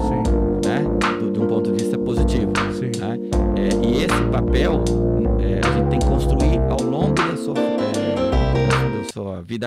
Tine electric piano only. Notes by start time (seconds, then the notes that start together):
Already playing: F#3 A3 C4 D4 A4 F#5 A#5
0.00 A5
0.24 G3 A#3 D4 F4 A#4
0.63 G3 A#3 D4 F4 C5
1.39 G3 A#3 D4 F4 A#4
3.32 G3 A#3 D4 F4 C5
3.70 G3 A#3 D4 F4 A#4
4.47 G3 A#3 D4 F4 A#4
5.62 G#3 C#4 D#4 F4 B4 F5
5.86 G5
6.39 A#3 C4 E4 G4 C5
6.78 A#3 C4 E4 G4 A4
7.55 A#3 C4 E4 G4 C5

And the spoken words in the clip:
Sim. Né? Do, de um ponto de vista positivo. Sim. Né? É, e esse papel é, a gente tem que construir ao longo da sua, é, da, da, sua vida